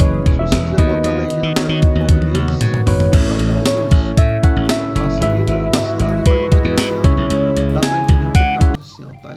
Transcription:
Already playing: analog synth pad E3 C#4 G#4, tine electric piano E3 C#4 E4 G#4 B4
0.00 slap bass F#1, soft synth lead C#5, kick, closed hi-hat
0.26 slap bass E1, kick, closed hi-hat
0.39 soft synth lead E5
0.51 slap bass E1, snare, closed hi-hat
0.77 slap bass D#2, tine electric piano D#3 B3 D#4 F#4 B4, analog synth pad D#3 B3 F#4, soft synth lead D#5, kick, closed hi-hat
1.04 slap bass D#2, soft synth lead D#5, closed hi-hat
1.30 closed hi-hat
1.43 slap bass D#3
1.56 tine electric piano B3 D#4 F#4 C#5, muted slap bass stroke, snare, closed hi-hat
1.69 slap bass D#3
1.82 kick, closed hi-hat
1.95 slap bass D#2
2.09 slap bass D#2, kick, closed hi-hat, high tom
2.22 high tom
2.34 slap bass D#2, closed hi-hat, mid tom
2.48 mid tom
2.60 slap bass G#2, closed hi-hat, mid tom
2.74 mid tom
2.86 slap bass G#1, tine electric piano B3 D#4 F#4 B4, soft synth lead C#5, floor tom, open hi-hat
3.00 floor tom
3.12 slap bass A1, tine electric piano A2 C#4 E4 A4 C#5 E5, analog synth pad A3 C#4 E4, kick, closed hi-hat, crash
3.39 slap bass A1, closed hi-hat
3.65 soft synth lead C#5, snare, closed hi-hat, tambourine
3.91 slap bass A1, kick, closed hi-hat
4.17 slap bass A2, soft synth lead E5, kick, closed hi-hat
4.43 tine electric piano C#4 E4 A4 C#5 E5, soft synth lead F#5, kick, closed hi-hat
4.56 slap bass A1
4.69 soft synth lead E5, snare, closed hi-hat, tambourine
4.95 slap bass F#1, tine electric piano C#4 E4 A4 C#5 E5, closed hi-hat
5.21 slap bass G#1, tine electric piano G#2 E4 F#4 G#4 B4 E5, analog synth pad G#3 F#4, soft synth lead E5, closed hi-hat
5.48 slap bass G#1, closed hi-hat
5.73 snare, closed hi-hat, tambourine
6.00 slap bass G#1, closed hi-hat
6.26 slap bass G#2, soft synth lead B4, kick, closed hi-hat
6.51 tine electric piano E4 F#4 G#4 B4 D#5, kick, closed hi-hat
6.65 slap bass E2
6.78 slap bass G#2, snare, closed hi-hat, tambourine
7.04 slap bass C#2, tine electric piano C#3 C#4 E4 G#4 C#5 E5, analog synth pad C#3 G#3, soft synth lead C#5, kick, closed hi-hat
7.17 slap bass B1
7.30 slap bass C#2, closed hi-hat
7.56 slap bass C#2, closed hi-hat
7.82 soft synth lead G#5, snare, closed hi-hat, tambourine
8.09 slap bass C#2, kick, closed hi-hat
8.35 slap bass C#3, soft synth lead F#5, kick, closed hi-hat
8.60 tine electric piano C#4 E4 G#4 C#5 E5, kick, closed hi-hat

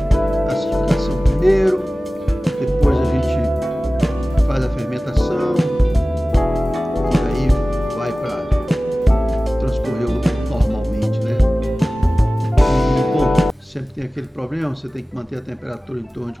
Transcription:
Already playing: tine electric piano A3 E4 G4 A4 C#5 D5, soft synth lead E5
0.10 analog synth bass G1, tine electric piano G3 D4 E4 A4, kick, closed hi-hat
0.14 tine electric piano B4
0.33 closed hi-hat
0.50 hollow-body jazz guitar D#4 G#4 A#4, closed hi-hat
0.65 hollow-body jazz guitar E4 A4 B4
0.71 analog synth bass F#1, tine electric piano G3 D4 E4 A4, closed hi-hat
0.75 tine electric piano B4
0.88 hollow-body jazz guitar E4 A4 B4, soft synth lead D5, finger snap, snare, closed hi-hat
1.11 closed hi-hat
1.26 analog synth bass F#1, soft synth lead D5, kick, closed hi-hat
1.30 snare
1.50 closed hi-hat
1.67 closed hi-hat
1.87 closed hi-hat
2.06 closed hi-hat
2.28 hollow-body jazz guitar E4 A4 B4, kick, closed hi-hat
2.44 soft synth lead B4, finger snap, snare, closed hi-hat
2.67 analog synth bass G1, closed hi-hat
2.82 analog synth bass D2, tine electric piano D3 A3 C4 E4 F#4, soft synth lead E5, kick, closed hi-hat
2.86 tine electric piano B4
3.05 snare, closed hi-hat
3.23 closed hi-hat
3.44 closed hi-hat
3.62 hollow-body jazz guitar C4 F#4 B4, closed hi-hat
3.84 analog synth bass B1, closed hi-hat
4.00 hollow-body jazz guitar C4 F#4 B4, soft synth lead D5, finger snap, snare, closed hi-hat
4.23 closed hi-hat
4.34 soft synth lead E5, kick
4.38 analog synth bass A1, soft synth lead D5, closed hi-hat
4.62 closed hi-hat
4.79 closed hi-hat
4.98 closed hi-hat
5.16 tine electric piano D3 A3 C4 E4 F#4, kick, closed hi-hat
5.21 tine electric piano B4
5.39 hollow-body jazz guitar C4 F#4 B4, closed hi-hat
5.56 soft synth lead B4, finger snap, snare, closed hi-hat
5.80 analog synth bass A1, kick, closed hi-hat
5.95 analog synth bass D#2, soft synth lead E5, kick, closed hi-hat
6.17 closed hi-hat
6.33 analog synth bass E1, tine electric piano E3 B3 D4 F#4, kick, closed hi-hat
6.37 tine electric piano G#4
6.56 closed hi-hat
6.74 hollow-body jazz guitar F#4 G#4 D5, closed hi-hat
6.94 analog synth bass F#1, tine electric piano E3 B3 D4 F#4 G4, closed hi-hat
7.04 tine electric piano G#4
7.11 hollow-body jazz guitar F#4 G#4 D5, soft synth lead D5, finger snap, snare, closed hi-hat
7.35 closed hi-hat
7.49 analog synth bass F#1, soft synth lead D5, kick, closed hi-hat
7.53 snare
7.73 closed hi-hat
7.90 closed hi-hat
8.10 closed hi-hat
8.29 closed hi-hat
8.51 hollow-body jazz guitar F#4 G#4 D5, kick, closed hi-hat
8.68 soft synth lead B4, finger snap, snare, closed hi-hat
8.92 closed hi-hat
9.06 analog synth bass A1, tine electric piano A2 A3 B3 G4, soft synth lead E5, kick, closed hi-hat
9.10 tine electric piano A4
9.15 tine electric piano C4
9.29 snare, closed hi-hat
9.46 soft synth lead C5, closed hi-hat
9.68 closed hi-hat
9.84 hollow-body jazz guitar C4 G4 B4, soft synth lead D5, closed hi-hat
10.07 analog synth bass B1, closed hi-hat
10.23 hollow-body jazz guitar C4 G4 B4, finger snap, snare, closed hi-hat
10.46 closed hi-hat
10.61 analog synth bass A1, soft synth lead C5, kick, closed hi-hat
10.85 closed hi-hat
11.02 analog synth bass A2, closed hi-hat
11.21 closed hi-hat
11.39 analog synth bass A1, tine electric piano A2 A3 C4 G4, kick, closed hi-hat
11.44 tine electric piano C5
11.62 hollow-body jazz guitar C4 G4 B4, closed hi-hat
11.79 analog synth bass E2, soft synth lead A5, finger snap, snare, closed hi-hat
12.03 analog synth bass E2, kick, closed hi-hat
12.18 analog synth bass A2, kick, closed hi-hat
12.40 snare, closed hi-hat
12.52 soft synth lead F5
12.57 analog synth bass G1, tonewheel organ B2 A3 E4, tine electric piano G3 D4 E4 A4, soft synth lead F#5, kick, crash
12.61 tine electric piano B4
12.79 closed hi-hat
12.96 hollow-body jazz guitar E4 A4 B4, closed hi-hat
13.18 analog synth bass F#1, tine electric piano G3 D4 E4 A4, closed hi-hat
13.22 tine electric piano B4
13.35 finger snap, snare, closed hi-hat

